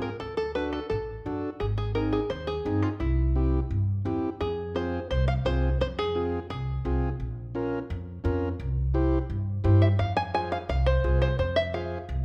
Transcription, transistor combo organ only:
0.00 0.10 G#4 medium
0.55 0.80 D4 medium
0.55 0.80 F#4 medium
0.55 0.80 A4 medium
1.26 1.50 D4 medium
1.26 1.50 F#4 medium
1.26 1.50 A4 medium
1.95 2.20 C4 medium
1.95 2.20 D#4 medium
1.95 2.20 G#4 medium
2.65 2.90 C4 medium
2.65 2.90 D#4 medium
2.65 2.90 G#4 medium
3.35 3.60 C4 medium
3.35 3.60 E4 medium
3.35 3.60 G4 medium
4.05 4.30 C4 medium
4.05 4.30 E4 medium
4.05 4.30 G4 medium
4.75 5.00 C4 medium
4.75 5.00 F4 medium
4.75 5.00 G#4 medium
5.45 5.70 C4 medium
5.45 5.70 F4 medium
5.45 5.70 G#4 medium
6.15 6.40 C4 medium
6.15 6.40 F4 medium
6.15 6.40 G#4 medium
6.85 7.09 C4 medium
6.85 7.10 F4 medium
6.85 7.10 G#4 medium
7.55 7.79 C#4 medium
7.55 7.79 F4 medium
7.55 7.80 A#4 loud
8.24 8.49 C#4 medium
8.24 8.49 F4 medium
8.24 8.49 A#4 loud
8.94 9.19 E4 medium
8.94 9.19 G4 medium
8.94 9.19 C5 loud
9.64 9.89 E4 medium
9.64 9.89 G4 medium
9.64 9.89 C5 loud
10.34 10.58 F4 medium
10.34 10.59 G#4 medium
10.34 10.59 C5 medium
11.04 11.28 F4 medium
11.04 11.29 G#4 medium
11.04 11.29 C5 medium
11.74 11.98 F4 medium
11.74 11.99 G#4 medium
11.74 11.99 C5 medium

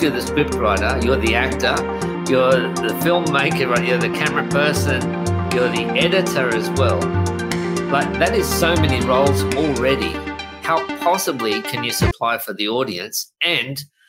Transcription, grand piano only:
0.01 0.25 G3 medium
0.27 0.41 A#4 medium
0.51 0.75 G3 medium
0.77 1.00 D#4 medium
1.01 1.25 G3 medium
1.26 1.50 G4 medium
1.51 1.75 G3 medium
1.76 1.90 A#4 medium
2.01 2.25 F3 medium
2.26 2.50 C4 medium
2.51 2.75 F3 medium
2.76 3.00 F4 medium
3.01 3.24 F3 medium
3.26 3.49 F3 medium
3.51 3.74 F3 medium
3.76 3.99 F3 loud
4.00 4.25 F3 medium
4.26 4.50 A#3 medium
4.51 4.75 F3 medium
4.76 5.00 D4 medium
5.01 5.25 F3 medium
5.26 5.41 F4 medium
5.51 5.75 F3 medium
5.77 6.00 A#3 medium
6.01 6.25 F3 loud
6.27 6.50 D4 medium
6.52 6.75 F3 medium
6.77 6.91 F4 medium
7.02 7.25 F3 medium
7.27 7.50 A#3 medium
7.51 7.75 F3 loud
7.76 8.00 D4 medium
8.01 8.25 G3 medium
8.26 8.41 A#4 medium
8.51 8.75 G3 medium
8.76 9.00 D#4 medium
9.00 9.25 G3 loud
9.26 9.50 G4 medium
9.51 9.75 G3 medium
9.76 9.91 A#4 medium
12.02 12.11 F3 medium

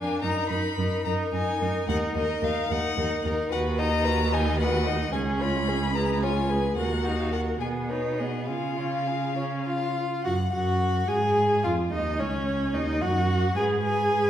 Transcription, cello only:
0.22 0.30 F#2 soft
0.50 0.58 F#2 soft
0.78 0.86 F#2 medium
1.06 1.14 F#2 soft
1.33 1.41 F#2 soft
1.61 1.69 F#2 soft
1.88 1.96 D#2 medium
2.16 2.24 D#2 soft
2.43 2.51 D#2 medium
2.71 2.79 D#2 soft
2.97 3.05 D#2 medium
3.25 3.33 D#2 soft
3.52 5.09 D#2 medium
5.13 6.74 C#2 medium
6.77 7.59 D#2 soft
7.61 8.50 B2 soft
8.49 10.05 C#3 soft
10.25 10.51 F#2 soft
10.53 11.08 F#2 soft
11.09 11.66 G#2 soft
11.64 11.92 F2 soft
11.93 12.21 D#2 soft
12.20 12.75 C#2 soft
12.73 13.03 D#2 soft
13.01 13.56 F#2 soft
13.57 14.28 G#2 soft

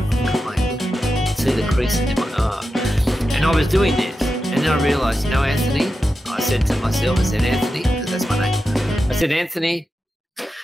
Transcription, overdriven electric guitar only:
0.12 0.24 B3 medium
0.25 0.34 F#4 medium
0.57 0.70 B3 loud
0.80 0.89 F#3 medium
1.03 1.14 B3 medium
1.16 1.25 F#4 medium
1.61 1.68 G#3 loud
1.84 1.91 G#3 loud
1.93 2.03 B3 loud
2.07 2.11 C#4 medium
2.75 2.82 B3 loud
3.30 3.39 C#4 loud
3.43 3.51 F#3 medium
3.53 3.62 F#3 medium
3.76 3.87 B3 medium
3.88 3.98 F#4 medium
4.21 4.33 B3 loud
4.44 4.53 F#3 medium
4.66 4.78 B3 medium
4.79 4.89 F#4 medium
5.25 5.32 G#3 medium
5.47 5.54 G#3 loud
5.57 5.66 B3 loud
5.70 5.74 C#4 medium
6.38 6.45 B3 loud
6.94 7.03 C#4 loud
7.06 7.16 F#3 loud
7.17 7.26 F#3 medium
7.39 7.51 B3 medium
7.52 7.61 F#4 medium
7.84 7.97 B3 loud
8.07 8.16 F#3 medium
8.30 8.42 B3 medium
8.43 8.52 F#4 medium
8.89 8.96 G#3 loud
9.11 9.18 G#3 loud

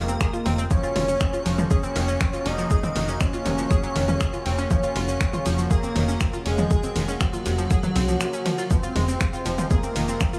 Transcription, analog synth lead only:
0.00 0.61 A#3 loud
0.71 1.61 C#4 loud
1.71 2.47 C#4 loud
2.46 3.22 D#4 loud
3.21 4.61 C#4 loud
4.71 5.61 C#4 loud
5.71 6.36 A#3 loud
6.46 7.11 G#3 loud
7.21 8.72 F#3 loud
8.71 9.72 C4 loud
9.71 10.39 A#3 loud

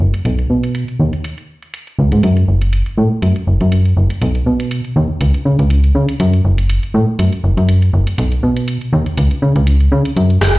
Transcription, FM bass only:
0.00 0.12 F#1 medium
0.25 0.46 B1 loud
0.50 0.85 B2 medium
0.99 1.11 D#2 loud
1.99 2.10 C#2 loud
2.12 2.22 G#2 medium
2.23 2.44 F#2 loud
2.48 2.83 F#1 medium
2.98 3.09 A2 loud
3.22 3.34 F#2 medium
3.47 3.59 F#1 medium
3.61 3.94 F#2 medium
3.97 4.08 F#1 medium
4.22 4.43 B1 loud
4.46 4.81 B2 medium
4.96 5.07 D#2 loud
5.21 5.32 C#2 medium
5.45 5.57 C#3 medium
5.59 5.92 C#2 medium
5.95 6.06 C#3 medium
6.20 6.41 F#2 medium
6.45 6.80 F#1 medium
6.94 7.06 A2 loud
7.19 7.30 F#2 medium
7.44 7.55 F#1 medium
7.57 7.91 F#2 medium
7.93 8.05 F#1 medium
8.18 8.39 B1 medium
8.43 8.78 B2 medium
8.93 9.04 D#2 loud
9.18 9.29 C#2 medium
9.42 9.54 C#3 medium
9.56 9.89 C#2 medium
9.92 10.03 C#3 medium
10.16 10.38 F#2 loud
10.41 10.58 F#1 medium

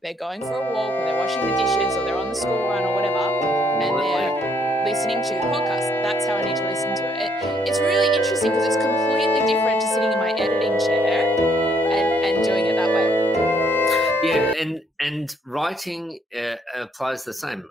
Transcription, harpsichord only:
0.42 1.38 C3 soft
1.42 2.37 C2 soft
1.42 2.13 C4 soft
1.42 2.14 G4 soft
2.42 3.38 B2 medium
3.42 4.38 D3 medium
3.42 4.14 D4 soft
3.42 4.14 F4 soft
3.42 4.14 G4 soft
4.41 5.38 C3 medium
5.42 6.38 B2 medium
5.42 6.14 C4 soft
5.42 6.14 E4 soft
5.42 6.14 G4 soft
6.42 7.10 C3 medium
6.42 7.14 C4 soft
6.42 7.15 E4 soft
6.42 7.15 G4 medium
7.43 8.37 G2 medium
7.43 8.14 C4 soft
7.43 8.14 E4 soft
7.43 8.14 G4 medium
8.41 9.35 A2 medium
9.40 10.34 A3 medium
9.40 10.11 C4 soft
9.40 10.11 E4 soft
9.40 10.11 A4 medium
10.39 11.33 G#2 medium
11.37 12.32 E2 medium
11.37 12.09 D4 medium
11.37 12.09 E4 medium
11.37 12.09 B4 medium
12.36 13.30 A2 medium
13.34 14.01 E2 medium
13.34 14.05 C4 medium
13.34 14.05 E4 medium
13.34 14.06 A4 medium
14.32 14.53 C2 medium
14.32 14.53 C4 medium
14.32 14.53 E4 medium
14.32 14.53 A4 medium

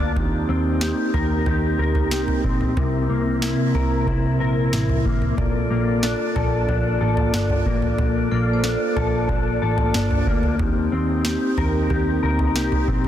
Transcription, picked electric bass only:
0.00 0.12 D2 medium
0.16 0.45 D#2 medium
0.49 0.92 D#2 medium
1.14 1.43 D#2 medium
1.47 1.75 D#2 medium
1.79 2.11 D2 medium
2.11 2.40 C2 medium
2.44 2.73 A#1 medium
2.77 3.06 C2 loud
3.10 3.53 C2 medium
3.75 4.03 C2 medium
4.07 4.40 C2 medium
4.40 4.69 A#1 medium
4.73 5.01 A1 medium
5.05 5.34 A1 medium
5.38 5.67 A#1 medium
5.70 6.13 A#1 medium
6.36 6.65 A#1 medium
6.68 6.97 A#1 medium
7.01 7.30 A1 medium
7.34 7.62 G1 medium
7.66 7.95 A1 medium
7.99 8.27 A#1 medium
8.32 8.75 A#1 medium
8.96 9.25 A#1 medium
9.29 9.58 A#1 medium
9.62 9.91 A1 medium
9.95 10.23 G1 medium
10.27 10.56 D2 medium
10.60 10.88 D#2 medium
10.93 11.35 D#2 medium
11.58 11.86 D#2 medium
11.90 12.19 D#2 medium
12.23 12.56 D2 medium
12.56 12.84 C2 medium
12.88 13.08 A#1 medium

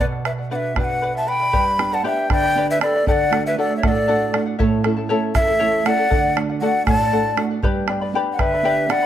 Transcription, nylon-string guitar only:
0.00 1.50 B2 medium
0.51 0.75 B3 soft
0.51 0.76 D4 soft
0.51 0.76 F#4 medium
0.76 1.26 B3 soft
0.76 1.27 D4 soft
0.76 1.27 F#4 medium
1.54 2.03 G2 medium
1.78 2.03 B3 medium
1.78 2.03 D4 soft
1.78 2.04 G4 medium
2.04 2.45 B3 medium
2.04 2.45 D4 soft
2.04 2.46 G4 medium
2.30 2.80 D3 medium
2.55 2.79 B3 medium
2.55 2.79 D4 soft
2.55 2.80 G4 medium
2.80 3.01 B3 soft
2.80 3.01 D4 soft
2.80 3.01 G4 medium
3.06 3.56 D3 medium
3.30 3.56 A3 medium
3.30 3.56 D4 soft
3.30 3.56 F#4 medium
3.57 3.98 A3 soft
3.57 3.98 D4 soft
3.57 3.98 F#4 medium
3.83 4.33 A2 medium
4.09 4.33 A3 medium
4.09 4.34 D4 soft
4.09 4.34 F#4 medium
4.34 4.55 A3 soft
4.34 4.55 D4 soft
4.34 4.55 F#4 medium
4.60 5.09 A2 medium
4.86 5.08 A3 medium
4.86 5.09 C#4 medium
4.86 5.10 E4 medium
5.10 5.51 A3 soft
5.10 5.51 C#4 soft
5.10 5.51 E4 medium
5.36 5.85 E2 medium
5.60 5.84 A3 medium
5.60 5.85 C#4 soft
5.60 5.85 E4 medium
5.85 6.06 A3 soft
5.85 6.06 C#4 soft
5.85 6.06 E4 medium
6.12 6.61 D3 medium
6.36 6.60 A3 medium
6.36 6.61 D4 medium
6.36 6.61 F#4 medium
6.62 7.02 A3 medium
6.62 7.02 D4 soft
6.62 7.03 F#4 medium
6.86 7.36 A2 medium
7.12 7.36 A3 medium
7.12 7.36 D4 soft
7.12 7.37 F#4 medium
7.37 7.58 A3 soft
7.37 7.58 D4 soft
7.37 7.58 F#4 medium
7.62 8.12 G2 medium
7.87 8.12 B3 medium
7.87 8.12 D4 soft
7.87 8.13 G4 medium
8.13 8.54 B3 medium
8.13 8.54 D4 soft
8.13 8.54 G4 medium
8.39 8.88 D3 medium
8.63 8.87 B3 medium
8.63 8.87 D4 soft
8.63 8.88 G4 medium
8.88 9.05 B3 medium
8.88 9.05 D4 soft
8.88 9.05 G4 medium

